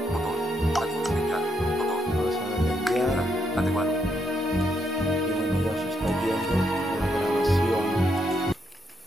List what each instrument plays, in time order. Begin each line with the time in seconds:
Already playing: harp D3 G#3 A#3 F4 G#4 A#4, french horn section G#4
0.08 cello section D#2, double bass section D#2, harp D#3, violin section A#3 F#4 A#5, french horn section A#3, viola section A#4
0.36 harp A#3
0.60 cello section D#2, double bass section D#2, violin section A#3 F#4, harp D#4
0.86 harp F#4
1.10 cello section D#2, double bass section D#2, violin section A#3 F#4 G#5, french horn section F#4, viola section G#4, harp A#4
1.35 harp D#5
1.59 cello section D#2, double bass section D#2, violin section A#3 F#4, harp A#4
1.84 harp D#5
2.08 cello section D#2, double bass section D#2, violin section A#3 F#4 F#5, viola section F#4, harp A#4
2.33 harp F#4
2.58 cello section D#2, double bass section D#2, violin section A#3 F#4, harp D#4
2.82 harp A#3
3.07 double bass section F#1, cello section F#2, harp F#2, violin section A#3 D#4 F5, french horn section D#4, viola section F4
3.32 harp F#3
3.56 double bass section F#1, cello section F#2, harp A#3, violin section A#3 D#4 D#5, viola section D#4
3.81 harp D#4
4.05 double bass section F#1, cello section F#2, violin section A#3 D#4
4.29 harp A#4
4.52 double bass section F#1, cello section F#2, violin section A#3 D#4, harp F#4
4.76 harp A#4
5.00 double bass section F#1, cello section F#2, violin section A#3 D#4, harp F#4
5.25 harp D#4
5.50 double bass section F#1, cello section F#2, harp A#3, violin section A#3 D#4
5.77 harp F#3
6.02 double bass section F#1, cello section F#2, harp F#2, french horn section F#3 E4, violin section C#4 E4 A#5, viola section A#4
6.28 harp C#3
6.52 double bass section F#1, cello section F#2, harp C#4, violin section C#4 E4
6.76 harp E4
7.00 double bass section F#1, cello section F#2, violin section C#4 E4 G#5, harp F#4, viola section G#4
7.24 harp C#5
7.48 double bass section F#1, cello section F#2, violin section C#4 E4, harp F#4
7.72 harp C#5
7.95 double bass section F#1, cello section F#2, violin section C#4 E4 F#5, viola section F#4, harp F#4
8.22 harp E4
8.48 double bass section F#1, cello section F#2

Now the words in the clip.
Botón. Alfonso. Enviar. Botón. Vamos a darle enviar. Enviar. Atenuado. Y bueno, ya se está yendo la grabación.